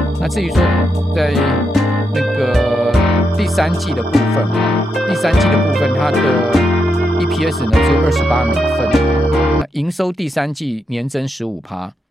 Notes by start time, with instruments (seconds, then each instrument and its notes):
Already playing: fingered electric bass D2, tonewheel organ G#3 A#3 D4
0.15 closed hi-hat
0.55 fingered electric bass F2, clean electric guitar A#2 G#3 C4 D4, kick, closed hi-hat
0.95 closed hi-hat
1.35 clean electric guitar A#2 G#3 C4 D4, closed hi-hat
1.75 fingered electric bass G#2, clean electric guitar G#3 C4 D4, snare, closed hi-hat
2.15 electric slide guitar C5, closed hi-hat
2.54 electric slide guitar D5, kick, closed hi-hat
2.94 fingered electric bass F2, clean electric guitar F3 A3 D#4 G4, tonewheel organ A3 D#4 F4 G4, kick, closed hi-hat
3.34 closed hi-hat
3.74 closed hi-hat
4.13 fingered electric bass A2, clean electric guitar A3 D#4 G4, snare, closed hi-hat
4.53 clean electric guitar F3 A3 D#4 G4, closed hi-hat
4.94 electric slide guitar C5, closed hi-hat
5.33 fingered electric bass G2, clean electric guitar F3 A3 D#4 G4, electric slide guitar D5, kick, closed hi-hat
5.73 electric slide guitar C5, closed hi-hat
6.12 clean electric guitar F3 A3 D#4 G4, closed hi-hat
6.17 electric slide guitar G4
6.53 fingered electric bass F2, clean electric guitar A3 D#4 G4, snare, closed hi-hat
6.57 electric slide guitar F4
6.94 closed hi-hat
7.34 closed hi-hat
7.73 fingered electric bass D#2, clean electric guitar D#3 C#4 F4 G4, tonewheel organ C#4 D#4 F4 G4, electric slide guitar A#4, kick, closed hi-hat
8.13 electric slide guitar C#5, closed hi-hat
8.53 electric slide guitar D#5, closed hi-hat
8.91 fingered electric bass D2, clean electric guitar C#4 F4 G4, electric slide guitar A#4, snare, closed hi-hat
9.32 clean electric guitar D#3 C#4 F4 G4, closed hi-hat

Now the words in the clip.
那至于说在那个第三季的部分哈，第三季的部分它的 EPS 呢只有二十八美分。哦，那营收第三季年增十五趴，